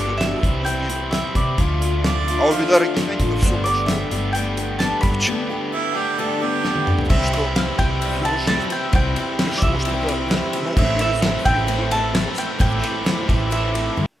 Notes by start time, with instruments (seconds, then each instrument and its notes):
Already playing: picked electric bass G1, overdriven electric guitar G2 D3 G3 B3 D4 G4, steel-string acoustic guitar B3 D4 A4, mandolin D5
0.00 steel-string acoustic guitar G3
0.18 steel-string acoustic guitar G3 B3, mandolin E5, snare, closed hi-hat
0.22 steel-string acoustic guitar D4 A4
0.41 picked electric bass C2, overdriven electric guitar C3 E3 G3, steel-string acoustic guitar C4 E4 G4, kick, closed hi-hat
0.65 steel-string acoustic guitar C3 G3 C4 E4 G4, mandolin G5, closed hi-hat
0.89 steel-string acoustic guitar C4 E4 G4, closed hi-hat
1.11 overdriven electric guitar C3 E3, steel-string acoustic guitar G3 C4 E4 G4, mandolin E5, snare, closed hi-hat
1.35 picked electric bass C3, steel-string acoustic guitar C4 E4 G4, mandolin D5, kick, closed hi-hat
1.58 picked electric bass D2, steel-string acoustic guitar D3 F3 D4 F4 A4, overdriven electric guitar A3, kick, closed hi-hat
1.81 steel-string acoustic guitar D4 F4 A4, closed hi-hat
2.04 steel-string acoustic guitar F3 D4 F4 A4, harmonica D5, snare, closed hi-hat
2.28 overdriven electric guitar D3 A3, steel-string acoustic guitar D4 F4 A4, closed hi-hat
2.51 steel-string acoustic guitar D3 F3 D4 F4 A4, harmonica F5, closed hi-hat
2.74 steel-string acoustic guitar D4 F4 A4, closed hi-hat
2.96 overdriven electric guitar D3 A3, steel-string acoustic guitar F3 D4 F4, snare, closed hi-hat
3.00 steel-string acoustic guitar A4
3.19 picked electric bass A1, steel-string acoustic guitar D4 F4 A4, kick, closed hi-hat
3.42 picked electric bass G1, steel-string acoustic guitar G2 D3 A3 B3 D4 G4, overdriven electric guitar G3, tonewheel organ A4 G5 B5, mandolin C5, kick, closed hi-hat
3.64 steel-string acoustic guitar B3 D4 G4, mandolin D5, closed hi-hat
3.68 steel-string acoustic guitar A3
3.86 steel-string acoustic guitar A3 B3 D4, mandolin E5, snare, closed hi-hat
3.91 steel-string acoustic guitar G4
4.11 picked electric bass G1, overdriven electric guitar G2 D3 G3, steel-string acoustic guitar A3 B3 D4 G4, closed hi-hat
4.33 steel-string acoustic guitar G2 D3 A3 B3 D4 G4, mandolin G5, closed hi-hat
4.57 steel-string acoustic guitar A3 B3 D4 G4, closed hi-hat
4.79 overdriven electric guitar G2 D3 G3, steel-string acoustic guitar A3 B3 D4 G4, mandolin A5, snare, closed hi-hat
5.01 picked electric bass G2, steel-string acoustic guitar D4 G4, mandolin B5, kick, closed hi-hat
5.05 steel-string acoustic guitar A3 B3
5.27 steel-string acoustic guitar G2 D3 A3 B3 D4 G4, overdriven electric guitar G3
5.50 steel-string acoustic guitar A3 B3 D4 G4
5.72 steel-string acoustic guitar A3 B3 D4 G4, harmonica E4
5.95 overdriven electric guitar G2 D3 G3, steel-string acoustic guitar A3 B3 D4 G4, harmonica G4
6.18 steel-string acoustic guitar G2 D3 A3 B3 D4 G4, harmonica A4
6.40 steel-string acoustic guitar A3 B3 D4 G4, harmonica G4
6.64 overdriven electric guitar G2 D3 G3, steel-string acoustic guitar A3 B3 D4 G4, snare
6.76 high tom
6.87 steel-string acoustic guitar A3 B3 D4 G4, mid tom
6.99 floor tom
7.09 picked electric bass C2, steel-string acoustic guitar C3 G3 C4 E4 G4, overdriven electric guitar E3, tonewheel organ C5 G5 E6, mandolin E5, kick, crash
7.32 steel-string acoustic guitar C4 E4 G4, mandolin E5, ride
7.55 steel-string acoustic guitar G3 C4 E4 G4, mandolin F5, snare, ride
7.78 picked electric bass C2, overdriven electric guitar C3 E3 G3, steel-string acoustic guitar C4 E4 G4, mandolin G5, kick, ride
8.01 steel-string acoustic guitar C3 G3 C4 E4 G4, ride
8.23 steel-string acoustic guitar C4 E4 G4, mandolin A5, ride
8.46 steel-string acoustic guitar G3 C4 E4 G4, mandolin A5, snare, ride
8.70 steel-string acoustic guitar C4 E4 G4, mandolin G5, ride
8.93 picked electric bass C2, steel-string acoustic guitar C3 G3 C4 E4 G4, overdriven electric guitar E3, mandolin G5, kick, ride
9.16 steel-string acoustic guitar C4 E4 G4, ride
9.39 steel-string acoustic guitar G3 C4 E4 G4, snare, ride
9.58 mandolin D5
9.62 picked electric bass C2, overdriven electric guitar C3 E3 G3, steel-string acoustic guitar C4 E4 G4, mandolin E5, kick, ride
9.85 steel-string acoustic guitar C3 G3 C4 E4 G4, ride
10.09 steel-string acoustic guitar C4 E4, ride
10.31 steel-string acoustic guitar G3 C4 E4 G4, snare, ride
10.53 steel-string acoustic guitar C4 E4 G4, ride
10.77 picked electric bass A1, steel-string acoustic guitar A2 E3 A3 C4 E4 A4, mandolin E5, tonewheel organ A5, kick, crash
10.99 steel-string acoustic guitar A3 C4 E4 A4, mandolin E5, ride
11.22 steel-string acoustic guitar A3 C4 E4 A4, snare, ride
11.45 picked electric bass A1, overdriven electric guitar A2 E3, steel-string acoustic guitar A3 C4 E4 A4, mandolin G5, kick, ride
11.67 steel-string acoustic guitar A2 E3 A3 C4 E4 A4, ride
11.91 steel-string acoustic guitar A3 C4 E4 A4, mandolin A5, ride
12.14 steel-string acoustic guitar A3 C4 E4 A4, snare, ride
12.36 steel-string acoustic guitar A3 C4 E4 A4, mandolin G5, ride
12.59 picked electric bass A1, steel-string acoustic guitar A2 E3 A3 C4 E4 A4, mandolin G5, tonewheel organ D6, kick, ride
12.82 steel-string acoustic guitar A3 C4 E4 A4, ride
13.04 steel-string acoustic guitar A3 C4 E4 A4, snare, ride
13.28 picked electric bass A1, overdriven electric guitar A2 E3, steel-string acoustic guitar A3 C4 E4 A4, kick, ride
13.50 steel-string acoustic guitar A2 E3 A3 C4 E4 A4, mandolin E5, ride
13.74 steel-string acoustic guitar A3 C4 E4 A4, ride
13.96 picked electric bass G2, steel-string acoustic guitar A3 C4 E4 A4, high tom